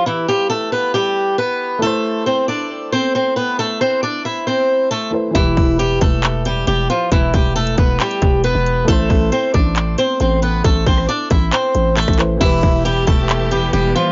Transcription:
<<
  \new Staff \with { instrumentName = "Grand piano" } { \time 4/4 \key e \minor \tempo 4 = 136 <e e' g' b'>1 | <a e' a' c''>1~ | <a e' a' c''>2.~ <a e' a' c''>8 <a e' b' c''>8 | <e e' g' b'>1~ |
<e e' g' b'>1 | <a e' a' c''>1~ | <a e' a' c''>2.~ <a e' a' c''>8 <a e' b' c''>8 | <e e' g' b'>1 | }
  \new Staff \with { instrumentName = "Steel-string acoustic guitar" } { \time 4/4 \key e \minor <e e'>8 <g g'>8 <a a'>8 <b b'>8 <g g'>4 <b b'>4 | <a a'>4 <c' c''>8 <d' d''>4 <c' c''>8 <c' c''>8 <b b'>8 | <a a'>8 <c' c''>8 <d' d''>8 <e' e''>8 <c' c''>4 <a a'>8 r8 | <e e'>4 <g g'>8 <a a'>4 <g g'>8 <g g'>8 <f f'>8 |
<e e'>8 <g g'>8 <a a'>8 <b b'>8 <g g'>4 <b b'>4 | <a a'>4 <c' c''>8 <d' d''>4 <c' c''>8 <c' c''>8 <b b'>8 | <a a'>8 <c' c''>8 <d' d''>8 <e' e''>8 <c' c''>4 <a a'>8 r8 | <e e'>4 <g g'>8 <a a'>4 <g g'>8 <g g'>8 <f f'>8 | }
  \new Staff \with { instrumentName = "String section" } { \time 4/4 \key e \minor r1 | r1 | r1 | r1 |
r1 | r1 | r1 | <e g b g'>1 | }
  \new Staff \with { instrumentName = "808-style bass" } { \clef bass \time 4/4 \key e \minor r1 | r1 | r1 | e,,8 e,,4 e,,4. e,,8 r8 |
e,,8 e,,4 e,,8 r8 e,,8. e,,8. | a,,8 a,,8 r8 a,,4 r8 a,,4 | a,,8 a,,8 r8 a,,8 r8 a,,8. a,,8. | e,,8 e,,4 e,,4. e,,8 r8 | }
  \new DrumStaff \with { instrumentName = "Drums" } \drummode { \time 4/4 r4 r4 r4 r4 | r4 r4 r4 r4 | r4 r4 r4 r4 | <hh bd>8 <hho bd>8 hh8 <hh bd>8 <hc hh>8 hh8 hh8 hh8 |
<hh bd>8 <hh bd>8 hh16 hh16 <hh bd>8 <hc hh>16 hh16 <hh bd>8 hh8 hh8 | <hh bd>8 <hho bd>8 hh8 <hh bd>8 <hc hh>8 hh8 hh8 hh8 | <hh bd>8 <hho bd>16 ss16 hh8 <hh bd>8 <hc hh>8 hh8 <hc hh>32 hh32 <hh bd ss>32 hh32 <hc hh>8 | <cymc hh bd>8 <hho bd>8 hh8 <hh bd>8 <hc hh>8 hh8 hh8 hh8 | }
>>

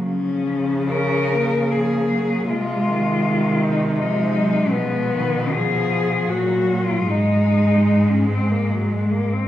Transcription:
<<
  \new Staff \with { instrumentName = "Cello" } { \time 3/4 \key des \major \tempo 4 = 76 des'4 bes'4 aes'4 | f'4. ees'8 ees'4 | ces'4 aes'4 \tuplet 3/2 { ges'4 f'8 } | ees'4~ ees'16 des'16 c'16 bes16 ges16 aes16 bes16 c'16 | }
  \new Staff \with { instrumentName = "Cello" } { \clef bass \time 3/4 \key des \major r4 des'8 bes4. | aes8 ees4. f8 ges8 | aes8 ees8 f4 ges4 | aes2~ aes8 r8 | }
  \new Staff \with { instrumentName = "Cello" } { \clef bass \time 3/4 \key des \major f2 f8 ges8 | aes2 aes4 | f4 f4 ges4 | aes2~ aes8. r16 | }
  \new Staff \with { instrumentName = "Cello" } { \clef bass \time 3/4 \key des \major des2. | c2. | ces2 bes,4 | aes,2~ aes,8. r16 | }
>>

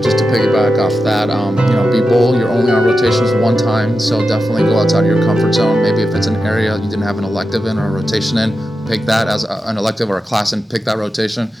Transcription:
<<
  \new Staff \with { instrumentName = "Harp" } { \time 4/4 \key a \dorian \tempo 4 = 77 << { <c'' d'' g''>8 b'4. e''4. fis''16 d''16 | e''4. c''8 b'8. a'16 g'16 b'16 a'8 | g'1 | } \\ { <g' a' b'>8 <e' g'>4. <b' c''>2 | <b' c''>2 <e' g'>2 | <b d'>1 | } >> }
  \new Staff \with { instrumentName = "Harp" } { \time 4/4 \key a \dorian \tuplet 3/2 { <a, b d'>8 c'8 d'8 c'8 d'8 c'8 c8 fis'8 g'8 fis'8 g'8 fis'8 } | \tuplet 3/2 { a,8 b8 d'8 b8 d'8 b8 e8 b8 d'8 b8 d'8 b8 } | \tuplet 3/2 { g,8 a8 b8 a8 b8 a8 d8 a8 b8 a8 b8 a8 } | }
>>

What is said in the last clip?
Just to piggyback off that, um, you know, be bold. You're only on rotations one time, so definitely go outside of your comfort zone. Maybe if it's an area you didn't have an elective in or a rotation in, pick that as a, an elective or a class and pick that rotation.